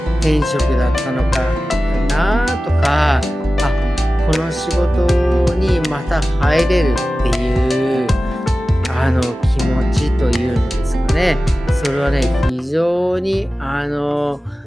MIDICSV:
0, 0, Header, 1, 5, 480
1, 0, Start_track
1, 0, Key_signature, 0, "major"
1, 0, Tempo, 750000
1, 1340, Time_signature, 4, 2, 24, 8
1, 7996, End_track
2, 0, Start_track
2, 0, Title_t, "Grand piano"
2, 0, Program_c, 0, 0
2, 0, Control_c, 0, 64, 127
2, 0, Note_on_c, 0, 53, 55
2, 0, Note_on_c, 0, 60, 51
2, 0, Note_on_c, 0, 64, 58
2, 0, Note_on_c, 0, 67, 85
2, 0, Note_on_c, 0, 71, 107
2, 0, Note_on_c, 0, 72, 70
2, 268, Note_off_c, 0, 72, 0
2, 268, Note_on_c, 0, 72, 95
2, 288, Note_off_c, 0, 71, 0
2, 375, Note_off_c, 0, 53, 0
2, 375, Note_on_c, 0, 53, 46
2, 378, Note_off_c, 0, 60, 0
2, 378, Note_on_c, 0, 60, 45
2, 380, Note_off_c, 0, 64, 0
2, 380, Note_on_c, 0, 64, 54
2, 594, Note_off_c, 0, 53, 0
2, 595, Note_off_c, 0, 60, 0
2, 596, Note_off_c, 0, 64, 0
2, 606, Note_on_c, 0, 74, 91
2, 625, Note_off_c, 0, 72, 0
2, 836, Note_off_c, 0, 74, 0
2, 847, Note_on_c, 0, 72, 94
2, 1076, Note_off_c, 0, 72, 0
2, 1089, Note_on_c, 0, 76, 101
2, 1094, Note_on_c, 0, 55, 54
2, 1097, Note_on_c, 0, 59, 47
2, 1101, Note_on_c, 0, 62, 58
2, 1108, Control_c, 0, 64, 0
2, 1110, Note_off_c, 0, 67, 0
2, 1220, Control_c, 0, 64, 127
2, 1789, Note_off_c, 0, 76, 0
2, 1809, Note_on_c, 0, 76, 96
2, 2049, Note_off_c, 0, 55, 0
2, 2052, Note_off_c, 0, 59, 0
2, 2054, Note_off_c, 0, 62, 0
2, 2059, Note_on_c, 0, 55, 46
2, 2061, Note_on_c, 0, 59, 43
2, 2063, Note_on_c, 0, 62, 51
2, 2275, Note_off_c, 0, 55, 0
2, 2277, Note_off_c, 0, 59, 0
2, 2278, Note_off_c, 0, 62, 0
2, 2291, Note_on_c, 0, 74, 97
2, 2309, Note_off_c, 0, 76, 0
2, 2772, Note_on_c, 0, 71, 89
2, 2790, Note_off_c, 0, 74, 0
2, 3130, Note_off_c, 0, 71, 0
2, 3253, Note_on_c, 0, 67, 90
2, 3269, Control_c, 0, 64, 0
2, 3400, Control_c, 0, 64, 127
2, 3498, Note_on_c, 0, 52, 54
2, 3500, Note_on_c, 0, 59, 49
2, 3504, Note_on_c, 0, 62, 60
2, 3632, Note_on_c, 0, 71, 92
2, 3647, Note_off_c, 0, 67, 0
2, 3833, Note_off_c, 0, 52, 0
2, 3834, Note_off_c, 0, 59, 0
2, 3836, Note_off_c, 0, 62, 0
2, 4111, Note_on_c, 0, 72, 83
2, 4130, Note_off_c, 0, 71, 0
2, 4209, Note_off_c, 0, 72, 0
2, 4211, Note_on_c, 0, 74, 91
2, 4217, Note_on_c, 0, 52, 47
2, 4219, Note_on_c, 0, 59, 41
2, 4222, Note_on_c, 0, 62, 52
2, 4434, Note_off_c, 0, 52, 0
2, 4436, Note_off_c, 0, 59, 0
2, 4437, Note_off_c, 0, 62, 0
2, 4452, Note_on_c, 0, 72, 87
2, 4463, Note_off_c, 0, 74, 0
2, 4690, Note_on_c, 0, 76, 91
2, 4703, Note_off_c, 0, 72, 0
2, 4931, Note_on_c, 0, 74, 83
2, 4942, Note_off_c, 0, 76, 0
2, 5158, Note_off_c, 0, 74, 0
2, 5175, Note_on_c, 0, 72, 86
2, 5177, Note_on_c, 0, 55, 52
2, 5181, Note_on_c, 0, 57, 52
2, 5185, Note_on_c, 0, 64, 62
2, 5188, Control_c, 0, 64, 0
2, 5292, Control_c, 0, 64, 127
2, 5400, Note_off_c, 0, 72, 0
2, 5414, Note_on_c, 0, 69, 81
2, 5469, Note_off_c, 0, 69, 0
2, 5655, Note_on_c, 0, 69, 72
2, 5873, Note_off_c, 0, 55, 0
2, 5875, Note_off_c, 0, 57, 0
2, 5877, Note_off_c, 0, 64, 0
2, 6112, Note_off_c, 0, 69, 0
2, 6140, Note_on_c, 0, 55, 46
2, 6143, Note_on_c, 0, 57, 46
2, 6145, Note_on_c, 0, 64, 50
2, 6356, Note_off_c, 0, 55, 0
2, 6358, Note_off_c, 0, 57, 0
2, 6359, Note_off_c, 0, 64, 0
2, 7094, Note_on_c, 0, 67, 82
2, 7108, Control_c, 0, 64, 0
2, 7212, Control_c, 0, 64, 127
2, 7472, Note_on_c, 0, 71, 89
2, 7488, Note_off_c, 0, 67, 0
2, 7819, Note_on_c, 0, 53, 54
2, 7822, Note_on_c, 0, 60, 48
2, 7825, Note_on_c, 0, 64, 61
2, 7899, Note_on_c, 0, 74, 67
2, 7917, Note_off_c, 0, 71, 0
2, 7953, Note_on_c, 0, 72, 92
2, 7955, Note_off_c, 0, 74, 0
2, 7996, Note_off_c, 0, 53, 0
2, 7996, Note_off_c, 0, 60, 0
2, 7996, Note_off_c, 0, 64, 0
2, 7996, Note_off_c, 0, 72, 0
2, 7996, End_track
3, 0, Start_track
3, 0, Title_t, "Nylon-string guitar"
3, 0, Program_c, 1, 24
3, 0, Note_on_c, 1, 50, 83
3, 0, Note_on_c, 1, 53, 67
3, 0, Note_on_c, 1, 60, 57
3, 0, Note_on_c, 1, 69, 67
3, 37, Note_on_c, 1, 64, 61
3, 131, Note_off_c, 1, 60, 0
3, 139, Note_on_c, 1, 60, 56
3, 269, Note_off_c, 1, 53, 0
3, 277, Note_on_c, 1, 53, 57
3, 378, Note_off_c, 1, 50, 0
3, 381, Note_on_c, 1, 50, 74
3, 511, Note_off_c, 1, 53, 0
3, 518, Note_on_c, 1, 53, 56
3, 617, Note_off_c, 1, 64, 0
3, 620, Note_on_c, 1, 64, 63
3, 752, Note_off_c, 1, 60, 0
3, 760, Note_on_c, 1, 60, 56
3, 854, Note_off_c, 1, 53, 0
3, 861, Note_on_c, 1, 53, 65
3, 998, Note_off_c, 1, 64, 0
3, 1000, Note_on_c, 1, 64, 66
3, 1098, Note_off_c, 1, 53, 0
3, 1101, Note_on_c, 1, 52, 79
3, 1156, Note_off_c, 1, 60, 0
3, 1242, Note_on_c, 1, 59, 56
3, 1261, Note_off_c, 1, 69, 0
3, 1340, Note_off_c, 1, 52, 0
3, 1342, Note_on_c, 1, 52, 76
3, 1361, Note_off_c, 1, 50, 0
3, 1478, Note_off_c, 1, 59, 0
3, 1481, Note_on_c, 1, 59, 54
3, 1583, Note_on_c, 1, 67, 60
3, 1720, Note_off_c, 1, 64, 0
3, 1722, Note_on_c, 1, 62, 56
3, 1821, Note_off_c, 1, 59, 0
3, 1823, Note_on_c, 1, 59, 68
3, 1960, Note_off_c, 1, 67, 0
3, 1962, Note_on_c, 1, 67, 60
3, 2054, Note_off_c, 1, 62, 0
3, 2062, Note_on_c, 1, 62, 57
3, 2199, Note_off_c, 1, 59, 0
3, 2201, Note_on_c, 1, 59, 54
3, 2301, Note_off_c, 1, 52, 0
3, 2303, Note_on_c, 1, 52, 76
3, 2440, Note_off_c, 1, 59, 0
3, 2442, Note_on_c, 1, 59, 54
3, 2539, Note_off_c, 1, 67, 0
3, 2541, Note_on_c, 1, 67, 61
3, 2672, Note_off_c, 1, 62, 0
3, 2679, Note_on_c, 1, 62, 57
3, 2779, Note_off_c, 1, 59, 0
3, 2781, Note_on_c, 1, 59, 67
3, 2919, Note_off_c, 1, 67, 0
3, 2921, Note_on_c, 1, 67, 63
3, 3014, Note_off_c, 1, 62, 0
3, 3022, Note_on_c, 1, 62, 61
3, 3158, Note_off_c, 1, 59, 0
3, 3161, Note_on_c, 1, 59, 59
3, 3261, Note_on_c, 1, 48, 80
3, 3317, Note_off_c, 1, 62, 0
3, 3399, Note_off_c, 1, 59, 0
3, 3401, Note_on_c, 1, 59, 55
3, 3501, Note_off_c, 1, 67, 0
3, 3503, Note_on_c, 1, 67, 60
3, 3642, Note_on_c, 1, 64, 59
3, 3735, Note_off_c, 1, 59, 0
3, 3742, Note_on_c, 1, 59, 67
3, 3874, Note_off_c, 1, 67, 0
3, 3882, Note_on_c, 1, 67, 62
3, 3980, Note_off_c, 1, 64, 0
3, 3983, Note_on_c, 1, 64, 52
3, 4114, Note_off_c, 1, 59, 0
3, 4122, Note_on_c, 1, 59, 58
3, 4215, Note_off_c, 1, 48, 0
3, 4222, Note_on_c, 1, 48, 76
3, 4356, Note_off_c, 1, 59, 0
3, 4364, Note_on_c, 1, 59, 55
3, 4457, Note_off_c, 1, 67, 0
3, 4465, Note_on_c, 1, 67, 62
3, 4543, Note_off_c, 1, 52, 0
3, 4600, Note_off_c, 1, 64, 0
3, 4602, Note_on_c, 1, 64, 58
3, 4694, Note_off_c, 1, 59, 0
3, 4702, Note_on_c, 1, 59, 66
3, 4834, Note_off_c, 1, 67, 0
3, 4842, Note_on_c, 1, 67, 65
3, 4940, Note_off_c, 1, 64, 0
3, 4942, Note_on_c, 1, 64, 57
3, 5073, Note_off_c, 1, 59, 0
3, 5081, Note_on_c, 1, 59, 58
3, 5237, Note_off_c, 1, 48, 0
3, 5237, Note_off_c, 1, 59, 0
3, 5237, Note_off_c, 1, 67, 0
3, 5319, Note_on_c, 1, 60, 54
3, 5421, Note_on_c, 1, 69, 60
3, 5556, Note_off_c, 1, 64, 0
3, 5559, Note_on_c, 1, 64, 58
3, 5657, Note_off_c, 1, 60, 0
3, 5660, Note_on_c, 1, 60, 69
3, 5795, Note_off_c, 1, 69, 0
3, 5797, Note_on_c, 1, 69, 60
3, 5898, Note_off_c, 1, 64, 0
3, 5900, Note_on_c, 1, 64, 54
3, 6036, Note_off_c, 1, 60, 0
3, 6038, Note_on_c, 1, 60, 57
3, 6140, Note_on_c, 1, 53, 79
3, 6277, Note_off_c, 1, 60, 0
3, 6280, Note_on_c, 1, 60, 55
3, 6377, Note_off_c, 1, 69, 0
3, 6380, Note_on_c, 1, 69, 60
3, 6517, Note_off_c, 1, 64, 0
3, 6519, Note_on_c, 1, 64, 60
3, 6616, Note_off_c, 1, 60, 0
3, 6619, Note_on_c, 1, 60, 66
3, 6756, Note_off_c, 1, 69, 0
3, 6759, Note_on_c, 1, 69, 65
3, 6857, Note_off_c, 1, 64, 0
3, 6860, Note_on_c, 1, 64, 59
3, 6998, Note_off_c, 1, 60, 0
3, 7001, Note_on_c, 1, 60, 57
3, 7101, Note_on_c, 1, 50, 81
3, 7238, Note_off_c, 1, 53, 0
3, 7240, Note_on_c, 1, 53, 57
3, 7259, Note_off_c, 1, 64, 0
3, 7341, Note_on_c, 1, 64, 62
3, 7476, Note_off_c, 1, 60, 0
3, 7479, Note_on_c, 1, 60, 58
3, 7572, Note_off_c, 1, 53, 0
3, 7580, Note_on_c, 1, 53, 67
3, 7716, Note_off_c, 1, 64, 0
3, 7719, Note_on_c, 1, 64, 60
3, 7812, Note_off_c, 1, 60, 0
3, 7820, Note_on_c, 1, 60, 53
3, 7950, Note_off_c, 1, 53, 0
3, 7958, Note_on_c, 1, 53, 60
3, 7996, Note_off_c, 1, 50, 0
3, 7996, Note_off_c, 1, 53, 0
3, 7996, Note_off_c, 1, 60, 0
3, 7996, Note_off_c, 1, 64, 0
3, 7996, Note_off_c, 1, 69, 0
3, 7996, End_track
4, 0, Start_track
4, 0, Title_t, "Sub bass"
4, 0, Program_c, 2, 38
4, 37, Note_on_c, 2, 33, 76
4, 258, Note_off_c, 2, 33, 0
4, 378, Note_on_c, 2, 35, 97
4, 599, Note_off_c, 2, 35, 0
4, 759, Note_on_c, 2, 33, 89
4, 979, Note_off_c, 2, 33, 0
4, 1101, Note_on_c, 2, 28, 96
4, 1555, Note_off_c, 2, 28, 0
4, 1582, Note_on_c, 2, 40, 46
4, 1637, Note_off_c, 2, 40, 0
4, 1719, Note_on_c, 2, 40, 86
4, 1812, Note_off_c, 2, 40, 0
4, 1821, Note_on_c, 2, 38, 95
4, 2040, Note_off_c, 2, 38, 0
4, 2198, Note_on_c, 2, 31, 85
4, 2514, Note_off_c, 2, 31, 0
4, 2540, Note_on_c, 2, 33, 89
4, 2760, Note_off_c, 2, 33, 0
4, 3020, Note_on_c, 2, 35, 90
4, 3240, Note_off_c, 2, 35, 0
4, 3260, Note_on_c, 2, 36, 114
4, 3614, Note_off_c, 2, 36, 0
4, 3639, Note_on_c, 2, 31, 45
4, 3679, Note_off_c, 2, 31, 0
4, 3743, Note_on_c, 2, 31, 47
4, 3798, Note_off_c, 2, 31, 0
4, 3881, Note_on_c, 2, 31, 84
4, 4100, Note_off_c, 2, 31, 0
4, 4222, Note_on_c, 2, 33, 92
4, 4441, Note_off_c, 2, 33, 0
4, 4600, Note_on_c, 2, 31, 85
4, 4819, Note_off_c, 2, 31, 0
4, 5180, Note_on_c, 2, 29, 112
4, 5308, Note_off_c, 2, 29, 0
4, 5422, Note_on_c, 2, 41, 43
4, 5477, Note_off_c, 2, 41, 0
4, 5560, Note_on_c, 2, 41, 92
4, 5652, Note_off_c, 2, 41, 0
4, 5661, Note_on_c, 2, 40, 91
4, 5880, Note_off_c, 2, 40, 0
4, 6037, Note_on_c, 2, 33, 85
4, 6353, Note_off_c, 2, 33, 0
4, 6379, Note_on_c, 2, 35, 101
4, 6600, Note_off_c, 2, 35, 0
4, 6861, Note_on_c, 2, 28, 90
4, 7081, Note_off_c, 2, 28, 0
4, 7100, Note_on_c, 2, 26, 109
4, 7454, Note_off_c, 2, 26, 0
4, 7479, Note_on_c, 2, 33, 44
4, 7519, Note_off_c, 2, 33, 0
4, 7579, Note_on_c, 2, 33, 47
4, 7635, Note_off_c, 2, 33, 0
4, 7718, Note_on_c, 2, 33, 93
4, 7938, Note_off_c, 2, 33, 0
4, 7996, End_track
5, 0, Start_track
5, 0, Title_t, "Drums"
5, 143, Note_on_c, 9, 42, 66
5, 207, Note_off_c, 9, 42, 0
5, 381, Note_on_c, 9, 42, 59
5, 445, Note_off_c, 9, 42, 0
5, 626, Note_on_c, 9, 42, 70
5, 690, Note_off_c, 9, 42, 0
5, 853, Note_on_c, 9, 42, 69
5, 867, Note_on_c, 9, 26, 98
5, 917, Note_off_c, 9, 42, 0
5, 931, Note_off_c, 9, 26, 0
5, 1093, Note_on_c, 9, 42, 64
5, 1157, Note_off_c, 9, 42, 0
5, 1342, Note_on_c, 9, 42, 57
5, 1406, Note_off_c, 9, 42, 0
5, 1585, Note_on_c, 9, 42, 58
5, 1649, Note_off_c, 9, 42, 0
5, 1825, Note_on_c, 9, 42, 82
5, 1829, Note_on_c, 9, 26, 108
5, 1889, Note_off_c, 9, 42, 0
5, 1893, Note_off_c, 9, 26, 0
5, 2065, Note_on_c, 9, 42, 68
5, 2129, Note_off_c, 9, 42, 0
5, 2302, Note_on_c, 9, 42, 60
5, 2366, Note_off_c, 9, 42, 0
5, 2546, Note_on_c, 9, 42, 71
5, 2610, Note_off_c, 9, 42, 0
5, 2772, Note_on_c, 9, 42, 69
5, 2786, Note_on_c, 9, 26, 104
5, 2836, Note_off_c, 9, 42, 0
5, 2850, Note_off_c, 9, 26, 0
5, 3012, Note_on_c, 9, 42, 65
5, 3076, Note_off_c, 9, 42, 0
5, 3259, Note_on_c, 9, 42, 59
5, 3260, Note_on_c, 9, 36, 94
5, 3323, Note_off_c, 9, 42, 0
5, 3324, Note_off_c, 9, 36, 0
5, 3502, Note_on_c, 9, 36, 88
5, 3504, Note_on_c, 9, 42, 55
5, 3566, Note_off_c, 9, 36, 0
5, 3568, Note_off_c, 9, 42, 0
5, 3639, Note_on_c, 9, 36, 92
5, 3703, Note_off_c, 9, 36, 0
5, 3741, Note_on_c, 9, 42, 78
5, 3746, Note_on_c, 9, 26, 113
5, 3805, Note_off_c, 9, 42, 0
5, 3810, Note_off_c, 9, 26, 0
5, 3983, Note_on_c, 9, 42, 66
5, 4047, Note_off_c, 9, 42, 0
5, 4116, Note_on_c, 9, 36, 89
5, 4180, Note_off_c, 9, 36, 0
5, 4219, Note_on_c, 9, 42, 60
5, 4283, Note_off_c, 9, 42, 0
5, 4464, Note_on_c, 9, 42, 67
5, 4528, Note_off_c, 9, 42, 0
5, 4690, Note_on_c, 9, 42, 69
5, 4705, Note_on_c, 9, 26, 102
5, 4754, Note_off_c, 9, 42, 0
5, 4769, Note_off_c, 9, 26, 0
5, 4838, Note_on_c, 9, 36, 89
5, 4902, Note_off_c, 9, 36, 0
5, 4931, Note_on_c, 9, 42, 72
5, 4995, Note_off_c, 9, 42, 0
5, 5179, Note_on_c, 9, 42, 58
5, 5180, Note_on_c, 9, 36, 96
5, 5243, Note_off_c, 9, 42, 0
5, 5244, Note_off_c, 9, 36, 0
5, 5422, Note_on_c, 9, 36, 89
5, 5425, Note_on_c, 9, 42, 61
5, 5486, Note_off_c, 9, 36, 0
5, 5489, Note_off_c, 9, 42, 0
5, 5559, Note_on_c, 9, 36, 94
5, 5623, Note_off_c, 9, 36, 0
5, 5664, Note_on_c, 9, 42, 79
5, 5669, Note_on_c, 9, 26, 106
5, 5728, Note_off_c, 9, 42, 0
5, 5733, Note_off_c, 9, 26, 0
5, 5904, Note_on_c, 9, 42, 66
5, 5968, Note_off_c, 9, 42, 0
5, 6036, Note_on_c, 9, 36, 87
5, 6100, Note_off_c, 9, 36, 0
5, 6140, Note_on_c, 9, 42, 59
5, 6204, Note_off_c, 9, 42, 0
5, 6378, Note_on_c, 9, 36, 91
5, 6386, Note_on_c, 9, 42, 68
5, 6442, Note_off_c, 9, 36, 0
5, 6450, Note_off_c, 9, 42, 0
5, 6612, Note_on_c, 9, 42, 70
5, 6627, Note_on_c, 9, 26, 102
5, 6676, Note_off_c, 9, 42, 0
5, 6691, Note_off_c, 9, 26, 0
5, 6759, Note_on_c, 9, 36, 86
5, 6823, Note_off_c, 9, 36, 0
5, 6853, Note_on_c, 9, 42, 71
5, 6917, Note_off_c, 9, 42, 0
5, 7099, Note_on_c, 9, 42, 62
5, 7100, Note_on_c, 9, 36, 96
5, 7163, Note_off_c, 9, 42, 0
5, 7164, Note_off_c, 9, 36, 0
5, 7342, Note_on_c, 9, 36, 91
5, 7345, Note_on_c, 9, 42, 56
5, 7406, Note_off_c, 9, 36, 0
5, 7409, Note_off_c, 9, 42, 0
5, 7479, Note_on_c, 9, 36, 98
5, 7543, Note_off_c, 9, 36, 0
5, 7584, Note_on_c, 9, 42, 83
5, 7588, Note_on_c, 9, 26, 109
5, 7648, Note_off_c, 9, 42, 0
5, 7652, Note_off_c, 9, 26, 0
5, 7823, Note_on_c, 9, 42, 63
5, 7887, Note_off_c, 9, 42, 0
5, 7956, Note_on_c, 9, 36, 93
5, 7996, Note_off_c, 9, 36, 0
5, 7996, End_track
0, 0, End_of_file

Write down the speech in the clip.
転職だったのかなとか、あ、この仕事にまた入れるっていう、あの気持ちというのですかね。それはね、非常にあの